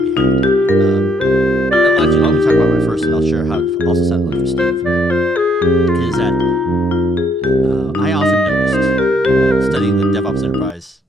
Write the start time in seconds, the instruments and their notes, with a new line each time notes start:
Already playing: vibraphone D#4, marimba F4
0.17 tuba C2, marimba D#4, vibraphone F4
0.41 clarinet G4, marimba G4
0.69 tuba G2, marimba A#4
1.20 tuba C2, marimba G4, clarinet C5
1.71 marimba F4, clarinet D5
1.98 tuba D#2, vibraphone D#4, marimba D#4, clarinet G4
2.25 marimba G4
2.50 tuba A#1, marimba A#4
3.02 tuba D#2, marimba G4
3.54 marimba F4
3.79 tuba F2, marimba G#4
4.31 tuba C2, marimba F4
4.58 marimba F4, clarinet C5
4.84 tuba F2, clarinet D5
5.10 marimba F4, clarinet C5
5.36 marimba G#4, clarinet G#4
5.61 tuba F2, clarinet G4, marimba G#4
5.88 clarinet F4
6.13 tuba C2, clarinet D#4, marimba F4
6.40 marimba F4
6.66 tuba F2
6.91 marimba F4
7.17 marimba G#4
7.43 tuba C2, marimba G4
7.95 tuba G2, marimba D#4
8.21 marimba D#4, clarinet D#5
8.47 tuba C2, clarinet D5
8.73 marimba D#4, clarinet C5
8.98 marimba G4, clarinet A#4
9.25 tuba C2, marimba G4, clarinet C5
9.52 clarinet A#4
9.76 tuba G2, marimba D#4, clarinet G4
10.03 marimba D#4
10.28 tuba C2
10.54 marimba D#4